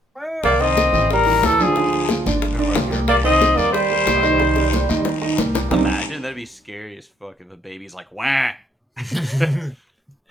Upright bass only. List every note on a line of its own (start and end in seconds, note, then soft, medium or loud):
0.43 0.90 C2 medium
0.93 1.40 A1 medium
1.43 2.20 D2 medium
2.26 2.72 G1 medium
2.75 3.52 C2 medium
3.58 4.03 D#2 medium
4.07 4.83 C2 medium
4.89 5.35 D#2 medium
5.39 5.67 C2 medium
5.71 5.86 C2 medium